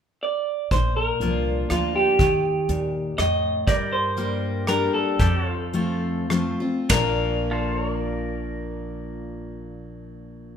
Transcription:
0.23 0.68 D5 medium
0.71 1.10 A#1 medium
0.71 1.66 A#2 medium
0.71 0.96 C5 medium
0.71 kick medium
0.71 closed hi-hat medium
0.97 1.73 A#4 medium
1.20 1.62 C2 medium
1.20 1.68 F3 medium
1.20 1.68 A#3 medium
1.20 1.68 D4 soft
1.20 1.69 F4 medium
1.20 closed hi-hat medium
1.70 2.12 D2 medium
1.70 2.17 F3 soft
1.70 2.18 A#3 soft
1.70 2.18 D4 medium
1.70 1.95 F4 medium
1.70 2.18 F4 medium
1.70 cross-stick medium
1.70 closed hi-hat medium
1.96 3.22 G4 medium
2.19 2.58 D#2 medium
2.19 3.14 D#3 medium
2.19 kick medium
2.19 closed hi-hat medium
2.69 3.11 D#2 medium
2.69 3.16 A#2 medium
2.69 closed hi-hat medium
3.18 3.60 F2 medium
3.18 3.66 A2 medium
3.18 3.64 D#5 medium
3.18 cross-stick medium
3.18 closed hi-hat medium
3.67 4.86 G2 medium
3.67 4.63 G2 medium
3.67 5.18 G4 medium
3.67 5.19 A#4 medium
3.67 3.74 D5 medium
3.67 5.19 D5 medium
3.67 kick medium
3.67 closed hi-hat medium
3.93 4.64 C5 medium
4.17 4.65 G3 medium
4.17 4.65 A#3 medium
4.17 4.66 D4 medium
4.17 4.66 G4 medium
4.17 closed hi-hat soft
4.67 5.17 G3 medium
4.67 5.17 A#3 soft
4.67 5.18 D4 medium
4.67 5.18 G4 medium
4.67 4.94 A#4 medium
4.67 cross-stick medium
4.67 closed hi-hat medium
4.94 6.56 A4 medium
5.19 6.52 F2 medium
5.19 6.25 F2 medium
5.19 5.37 G4 medium
5.19 6.89 A4 medium
5.19 5.39 D5 medium
5.19 kick medium
5.19 closed hi-hat medium
5.37 5.49 F#4 medium
5.37 5.50 C#5 medium
5.49 6.89 F4 medium
5.49 6.90 C5 medium
5.73 6.27 F3 medium
5.73 6.28 A3 medium
5.73 6.28 C4 medium
5.73 6.28 F4 medium
5.73 closed hi-hat medium
6.30 6.58 F3 medium
6.30 6.59 A3 medium
6.30 6.59 C4 medium
6.30 6.59 F4 medium
6.30 cross-stick medium
6.30 closed hi-hat medium
6.60 6.90 C4 soft
6.60 6.89 F4 medium
6.89 10.56 A#1 medium
6.89 10.56 A#2 medium
6.89 10.56 F3 medium
6.89 10.56 A#3 medium
6.89 10.56 D4 medium
6.89 10.56 F4 medium
6.89 10.56 A#4 medium
6.89 kick medium
6.89 snare medium
6.89 ride bell medium
7.51 10.56 F4 medium
7.51 7.83 A4 medium
7.51 7.76 C5 medium
7.76 7.92 C#5 medium
7.83 10.56 A#4 medium
7.92 10.56 D5 medium

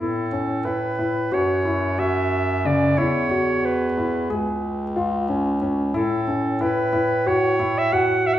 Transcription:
0.00 1.29 A2 medium
0.00 0.25 E4 medium
0.00 0.67 A4 medium
0.32 0.59 C#4 medium
0.65 0.92 E4 medium
0.65 1.35 B4 medium
0.99 1.25 E4 medium
1.32 2.96 F#2 medium
1.32 1.58 F#4 medium
1.32 2.01 C#5 medium
1.65 1.92 E4 medium
1.98 2.52 F#4 medium
1.98 2.67 E5 medium
2.65 2.92 C#3 medium
2.65 3.00 D5 medium
2.98 4.29 E2 medium
2.98 3.25 E4 medium
2.98 3.67 C#5 medium
3.31 3.84 F#4 medium
3.65 4.40 B4 medium
3.98 4.24 E4 medium
4.30 5.93 C#2 medium
4.30 4.83 G#4 medium
4.96 5.23 F4 medium
5.29 5.56 C#4 medium
5.62 5.89 C#4 medium
5.94 8.38 A2 medium
5.94 6.21 E4 medium
5.94 6.63 A4 medium
6.27 6.54 C#4 medium
6.61 6.87 E4 medium
6.61 7.29 B4 medium
6.93 7.20 E4 medium
7.26 7.53 F#4 medium
7.26 7.80 C#5 medium
7.60 7.86 E4 medium
7.78 7.94 E5 medium
7.93 8.38 F#4 medium
7.93 8.28 F#5 medium
8.27 8.35 E5 medium
8.34 8.38 F#5 medium

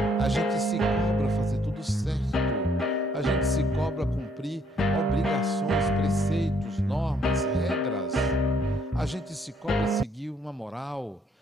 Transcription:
0.00 0.31 G#3 medium
0.00 0.32 G#4 medium
0.00 0.32 A#4 medium
0.00 0.32 C5 medium
0.00 0.33 F5 medium
0.20 0.33 C2 medium
0.34 0.77 G#3 medium
0.34 0.77 G#4 medium
0.34 0.78 A#4 medium
0.34 0.78 C5 medium
0.34 0.78 F5 medium
0.79 0.94 G#1 medium
0.79 2.30 G#3 medium
0.79 2.30 G#4 medium
0.79 2.31 A#4 medium
0.79 2.31 C5 medium
0.79 2.31 F5 loud
0.97 1.69 G#1 medium
1.88 2.01 G#2 loud
2.03 2.30 C2 medium
2.33 2.47 C2 medium
2.33 2.76 C4 medium
2.33 2.76 G4 medium
2.33 2.77 A#4 medium
2.33 2.77 D5 medium
2.33 2.77 D#5 medium
2.65 2.78 F2 medium
2.79 3.22 C4 medium
2.79 3.22 G4 medium
2.79 3.23 A#4 medium
2.79 3.23 D5 medium
2.79 3.23 D#5 medium
3.24 3.39 C2 medium
3.24 4.74 C4 loud
3.24 4.75 G4 medium
3.24 4.75 A#4 medium
3.24 4.76 D5 medium
3.28 4.76 D#5 loud
3.41 3.67 C2 medium
3.72 3.85 G1 medium
4.02 4.15 A#1 medium
4.78 4.92 G1 medium
4.78 5.21 G3 medium
4.78 5.21 G4 medium
4.78 5.22 A#4 medium
4.78 5.22 D5 medium
4.78 5.22 F5 medium
5.09 5.23 C2 medium
5.24 5.67 G3 medium
5.24 5.67 G4 medium
5.24 5.67 A#4 medium
5.24 5.67 D5 medium
5.24 5.68 F5 medium
5.69 5.84 G1 medium
5.69 7.19 G3 medium
5.69 7.20 G4 medium
5.69 7.20 A#4 medium
5.69 7.21 D5 medium
5.73 7.21 F5 loud
5.86 6.59 G1 medium
6.78 6.91 G2 loud
6.93 7.19 C2 loud
7.23 7.37 C2 loud
7.23 7.66 C4 medium
7.23 7.66 G4 medium
7.23 7.66 A#4 medium
7.23 7.67 D5 medium
7.23 7.67 D#5 loud
7.55 7.68 F2 loud
7.69 8.12 C4 medium
7.69 8.12 G4 medium
7.69 8.12 A#4 medium
7.69 8.12 D5 medium
7.69 8.13 D#5 medium
8.13 8.29 C2 medium
8.13 9.64 C4 medium
8.13 9.65 G4 medium
8.13 9.65 A#4 medium
8.13 9.66 D5 medium
8.18 9.66 D#5 loud
8.31 8.57 C2 medium
8.62 8.75 G1 medium
8.92 9.05 A#1 loud
9.68 9.82 G#1 loud
9.68 10.03 G#3 medium
9.68 10.03 G#4 medium
9.68 10.03 A#4 medium
9.68 10.03 C5 medium
9.68 10.03 F5 medium
10.00 10.03 C2 medium

